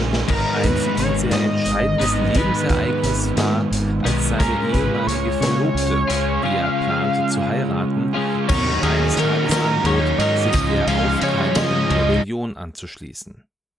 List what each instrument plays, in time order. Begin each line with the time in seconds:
Already playing: fingered electric bass A#1, clean electric guitar C#3, overdriven electric guitar G#3 C#4 D#4 G#4
0.13 snare
0.28 fingered electric bass G#1, overdriven electric guitar G#2 D#3 G#3, analog synth lead A#4, kick, crash
0.33 overdriven electric guitar B3 D#4 B4
0.63 fingered electric bass D#2, analog synth lead B4, kick, closed hi-hat
0.97 fingered electric bass G#1, analog synth lead C#5, closed hi-hat
1.30 fingered electric bass G#2, analog synth lead D#5, snare, closed hi-hat
1.66 fingered electric bass G#1, closed hi-hat
2.00 fingered electric bass G#1, overdriven electric guitar G#2 G#3 B3 D#4 B4, closed hi-hat
2.04 overdriven electric guitar D#3
2.35 fingered electric bass G#1, overdriven electric guitar G#2 D#3 G#3 B3 D#4 B4, analog synth lead B4, kick, closed hi-hat
2.69 fingered electric bass D#2, kick, closed hi-hat
3.03 fingered electric bass G#1, closed hi-hat
3.36 fingered electric bass G#2, snare, closed hi-hat
3.71 fingered electric bass G#1, closed hi-hat
4.05 fingered electric bass B1, overdriven electric guitar G#2 D#3 G#3 B3 D#4 B4, closed hi-hat
4.39 fingered electric bass C#2, overdriven electric guitar C#3 G#3 C#4 F4 G#4, analog synth lead A#4, kick, closed hi-hat
4.72 fingered electric bass G#1, analog synth lead B4, kick, closed hi-hat
5.06 fingered electric bass C#2, analog synth lead C#5, closed hi-hat
5.40 fingered electric bass C#3, analog synth lead C#5, snare, closed hi-hat
5.74 fingered electric bass C#2, closed hi-hat
6.08 fingered electric bass C#2, overdriven electric guitar C#3 G#3 C#4 F4 G#4, closed hi-hat
6.42 overdriven electric guitar C#3 G#3 C#4 F4 G#4, analog synth lead F5
8.13 overdriven electric guitar C#3 G#3 C#4 F4 G#4
8.48 fingered electric bass D#2, overdriven electric guitar D#3 A#3 D#4 F#4, clean electric guitar F#3 C#4 A#4, analog synth lead C#5, kick, crash, tambourine
8.82 fingered electric bass D#2, overdriven electric guitar D#3 A#3 D#4 F#4, clean electric guitar F#3 C#4 A#4, analog synth lead G#4, ride
9.16 fingered electric bass D#3, overdriven electric guitar D#3 A#3 D#4 F#4, clean electric guitar F#3 C#4 A#4, analog synth lead A#4, ride, tambourine
9.49 fingered electric bass D#3, overdriven electric guitar D#3 A#3 D#4 F#4, clean electric guitar F#3 C#4, snare, ride, tambourine
9.54 clean electric guitar A#4
9.83 fingered electric bass D#2, overdriven electric guitar D#3 A#3 D#4 F#4, clean electric guitar F#3 C#4 A#4, analog synth lead C#5, ride
10.18 fingered electric bass G#2, overdriven electric guitar D#3 A#3 D#4 F#4, clean electric guitar F#3 C#4 A#4, analog synth lead D#5, ride, tambourine
10.53 fingered electric bass C#2, overdriven electric guitar C#3 F3 G#3 C#4 F4, clean electric guitar D#4, kick, ride, tambourine
10.86 fingered electric bass C#2, overdriven electric guitar C#3 F3 G#3 C#4 F4, clean electric guitar D#4, analog synth lead F5, ride
11.21 fingered electric bass C#3, overdriven electric guitar C#3 F3 G#3 C#4 F4, clean electric guitar D#4, analog synth lead C#5, ride, tambourine
11.55 overdriven electric guitar C#3 F3 G#3 C#4 F4, fingered electric bass C#3, clean electric guitar D#4, analog synth lead D#5, snare, ride, tambourine
11.90 fingered electric bass C#2, overdriven electric guitar C#3 F3 G#3 C#4 F4, clean electric guitar D#4, ride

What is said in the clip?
Ein für ihn sehr entscheidendes Lebensereignis war, als seine ehemalige Verlobte, die er plante zu heiraten, ihm eines Tages anbot, sich der aufkeimenden Rebellion anzuschließen.